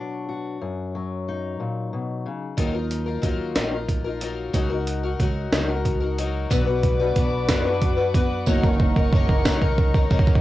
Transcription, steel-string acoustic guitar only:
Already playing: B2 F#3 D4 F#4 B4
0.29 F#4
0.61 F#2
0.95 F#3
1.29 D#4
1.60 A#2
1.93 B2
2.26 C#3

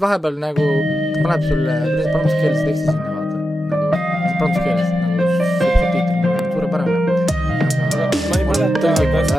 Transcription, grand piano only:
0.57 D#5
1.20 D5
1.83 C5
2.04 D5
2.25 C5
2.46 D5
2.88 D#5
3.71 D5
3.93 D#5
4.14 F5
4.55 D5
5.18 C5
5.40 D5
5.60 C5
5.82 D5
6.24 C5
6.86 A#4
7.07 C5
7.28 D#5
7.49 F5
7.91 D5
8.54 C5
8.75 D5
8.96 C5
9.17 D5

